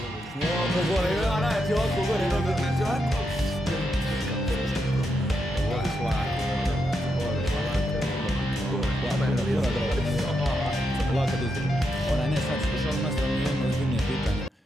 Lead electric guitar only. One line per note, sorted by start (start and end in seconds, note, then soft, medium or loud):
0.97 1.38 A#4 medium
1.37 1.93 D5 medium
1.91 2.05 F5 medium
2.05 2.45 G5 medium
2.45 2.59 F5 medium
2.59 2.99 G5 medium
3.00 3.13 F5 medium
3.13 3.52 D5 medium
3.53 3.67 D5 medium
3.67 4.09 C5 medium
4.08 4.22 A#4 medium
4.22 4.78 C5 medium
4.78 4.99 A#4 medium
5.30 5.72 D5 medium
5.70 6.25 G5 loud
6.26 6.96 F5 medium
6.93 7.35 D5 medium
7.35 7.47 C5 medium
7.47 7.98 D5 medium
9.65 10.07 A#4 medium
10.05 10.61 D5 medium
10.60 10.73 F5 medium
10.73 11.14 G5 loud
11.15 11.28 F5 medium
11.28 11.69 G5 medium
11.69 11.82 F5 medium
11.84 12.23 D5 medium
12.24 12.38 D5 medium
12.38 12.78 C5 medium
12.79 12.93 A#4 medium
12.93 13.73 C5 medium
14.02 14.38 A#4 medium
14.41 14.48 D5 medium